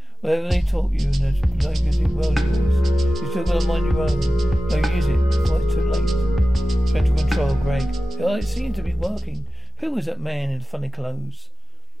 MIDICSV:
0, 0, Header, 1, 4, 480
1, 0, Start_track
1, 0, Tempo, 618557
1, 396, Time_signature, 4, 2, 24, 8
1, 8901, End_track
2, 0, Start_track
2, 0, Title_t, "Ambient pad"
2, 0, Program_c, 0, 92
2, 392, Note_on_c, 0, 54, 73
2, 809, Note_on_c, 0, 65, 74
2, 1037, Note_on_c, 0, 70, 69
2, 1416, Note_on_c, 0, 68, 87
2, 4467, Note_on_c, 0, 59, 75
2, 5559, Note_off_c, 0, 65, 0
2, 8073, Note_off_c, 0, 68, 0
2, 8074, Note_off_c, 0, 54, 0
2, 8075, Note_off_c, 0, 59, 0
2, 8076, Note_off_c, 0, 70, 0
2, 8901, End_track
3, 0, Start_track
3, 0, Title_t, "Sub bass"
3, 0, Program_c, 1, 38
3, 391, Note_on_c, 1, 30, 96
3, 1093, Note_off_c, 1, 30, 0
3, 1112, Note_on_c, 1, 34, 89
3, 2053, Note_off_c, 1, 34, 0
3, 2072, Note_on_c, 1, 37, 92
3, 2420, Note_off_c, 1, 37, 0
3, 2682, Note_on_c, 1, 30, 96
3, 3012, Note_off_c, 1, 30, 0
3, 3030, Note_on_c, 1, 34, 92
3, 3972, Note_off_c, 1, 34, 0
3, 3991, Note_on_c, 1, 37, 91
3, 4207, Note_off_c, 1, 37, 0
3, 4229, Note_on_c, 1, 32, 97
3, 4932, Note_off_c, 1, 32, 0
3, 4950, Note_on_c, 1, 35, 93
3, 5892, Note_off_c, 1, 35, 0
3, 5906, Note_on_c, 1, 30, 92
3, 6257, Note_off_c, 1, 30, 0
3, 6522, Note_on_c, 1, 32, 98
3, 6852, Note_off_c, 1, 32, 0
3, 6872, Note_on_c, 1, 35, 93
3, 7587, Note_off_c, 1, 35, 0
3, 7592, Note_on_c, 1, 39, 89
3, 8053, Note_off_c, 1, 39, 0
3, 8901, End_track
4, 0, Start_track
4, 0, Title_t, "Drums"
4, 393, Note_on_c, 9, 36, 107
4, 396, Note_on_c, 9, 82, 50
4, 471, Note_off_c, 9, 36, 0
4, 474, Note_off_c, 9, 82, 0
4, 767, Note_on_c, 9, 82, 42
4, 845, Note_off_c, 9, 82, 0
4, 877, Note_on_c, 9, 82, 48
4, 955, Note_off_c, 9, 82, 0
4, 1113, Note_on_c, 9, 36, 91
4, 1191, Note_off_c, 9, 36, 0
4, 1244, Note_on_c, 9, 36, 56
4, 1249, Note_on_c, 9, 82, 39
4, 1322, Note_off_c, 9, 36, 0
4, 1326, Note_off_c, 9, 82, 0
4, 1357, Note_on_c, 9, 82, 50
4, 1435, Note_off_c, 9, 82, 0
4, 1488, Note_on_c, 9, 82, 28
4, 1566, Note_off_c, 9, 82, 0
4, 1592, Note_on_c, 9, 36, 93
4, 1670, Note_off_c, 9, 36, 0
4, 1728, Note_on_c, 9, 82, 40
4, 1806, Note_off_c, 9, 82, 0
4, 1836, Note_on_c, 9, 37, 86
4, 1836, Note_on_c, 9, 82, 52
4, 1914, Note_off_c, 9, 37, 0
4, 1914, Note_off_c, 9, 82, 0
4, 1967, Note_on_c, 9, 82, 29
4, 2045, Note_off_c, 9, 82, 0
4, 2209, Note_on_c, 9, 82, 42
4, 2286, Note_off_c, 9, 82, 0
4, 2316, Note_on_c, 9, 82, 51
4, 2394, Note_off_c, 9, 82, 0
4, 2447, Note_on_c, 9, 82, 30
4, 2525, Note_off_c, 9, 82, 0
4, 2686, Note_on_c, 9, 82, 41
4, 2764, Note_off_c, 9, 82, 0
4, 2795, Note_on_c, 9, 82, 49
4, 2872, Note_off_c, 9, 82, 0
4, 3031, Note_on_c, 9, 36, 97
4, 3109, Note_off_c, 9, 36, 0
4, 3163, Note_on_c, 9, 36, 59
4, 3166, Note_on_c, 9, 82, 42
4, 3241, Note_off_c, 9, 36, 0
4, 3243, Note_off_c, 9, 82, 0
4, 3273, Note_on_c, 9, 82, 51
4, 3351, Note_off_c, 9, 82, 0
4, 3405, Note_on_c, 9, 82, 30
4, 3483, Note_off_c, 9, 82, 0
4, 3511, Note_on_c, 9, 36, 96
4, 3589, Note_off_c, 9, 36, 0
4, 3646, Note_on_c, 9, 82, 41
4, 3723, Note_off_c, 9, 82, 0
4, 3754, Note_on_c, 9, 37, 94
4, 3754, Note_on_c, 9, 82, 51
4, 3831, Note_off_c, 9, 37, 0
4, 3831, Note_off_c, 9, 82, 0
4, 3887, Note_on_c, 9, 82, 28
4, 3964, Note_off_c, 9, 82, 0
4, 4125, Note_on_c, 9, 82, 42
4, 4203, Note_off_c, 9, 82, 0
4, 4230, Note_on_c, 9, 36, 118
4, 4234, Note_on_c, 9, 82, 52
4, 4308, Note_off_c, 9, 36, 0
4, 4311, Note_off_c, 9, 82, 0
4, 4605, Note_on_c, 9, 82, 40
4, 4682, Note_off_c, 9, 82, 0
4, 4714, Note_on_c, 9, 82, 48
4, 4792, Note_off_c, 9, 82, 0
4, 4950, Note_on_c, 9, 36, 98
4, 5028, Note_off_c, 9, 36, 0
4, 5082, Note_on_c, 9, 36, 60
4, 5085, Note_on_c, 9, 82, 40
4, 5160, Note_off_c, 9, 36, 0
4, 5162, Note_off_c, 9, 82, 0
4, 5193, Note_on_c, 9, 82, 49
4, 5271, Note_off_c, 9, 82, 0
4, 5326, Note_on_c, 9, 82, 29
4, 5404, Note_off_c, 9, 82, 0
4, 5431, Note_on_c, 9, 36, 104
4, 5509, Note_off_c, 9, 36, 0
4, 5568, Note_on_c, 9, 82, 41
4, 5645, Note_off_c, 9, 82, 0
4, 5677, Note_on_c, 9, 37, 96
4, 5677, Note_on_c, 9, 82, 52
4, 5754, Note_off_c, 9, 37, 0
4, 5754, Note_off_c, 9, 82, 0
4, 5810, Note_on_c, 9, 82, 28
4, 5888, Note_off_c, 9, 82, 0
4, 6049, Note_on_c, 9, 82, 41
4, 6126, Note_off_c, 9, 82, 0
4, 6155, Note_on_c, 9, 82, 49
4, 6233, Note_off_c, 9, 82, 0
4, 6289, Note_on_c, 9, 82, 28
4, 6366, Note_off_c, 9, 82, 0
4, 6527, Note_on_c, 9, 82, 39
4, 6605, Note_off_c, 9, 82, 0
4, 6637, Note_on_c, 9, 82, 49
4, 6714, Note_off_c, 9, 82, 0
4, 6873, Note_on_c, 9, 36, 99
4, 6951, Note_off_c, 9, 36, 0
4, 7005, Note_on_c, 9, 36, 60
4, 7008, Note_on_c, 9, 82, 40
4, 7082, Note_off_c, 9, 36, 0
4, 7085, Note_off_c, 9, 82, 0
4, 7117, Note_on_c, 9, 82, 51
4, 7195, Note_off_c, 9, 82, 0
4, 7251, Note_on_c, 9, 82, 29
4, 7329, Note_off_c, 9, 82, 0
4, 7354, Note_on_c, 9, 36, 100
4, 7431, Note_off_c, 9, 36, 0
4, 7491, Note_on_c, 9, 82, 38
4, 7568, Note_off_c, 9, 82, 0
4, 7599, Note_on_c, 9, 37, 92
4, 7599, Note_on_c, 9, 82, 49
4, 7677, Note_off_c, 9, 37, 0
4, 7677, Note_off_c, 9, 82, 0
4, 7731, Note_on_c, 9, 82, 28
4, 7808, Note_off_c, 9, 82, 0
4, 7969, Note_on_c, 9, 82, 41
4, 8047, Note_off_c, 9, 82, 0
4, 8901, End_track
0, 0, End_of_file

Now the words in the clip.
Whatever they taught you in this belated world of yours, you still got to mind your own. Now use it before it's too late. Central control, Greg. Oh, it seems to be working. Who was that man in funny clothes?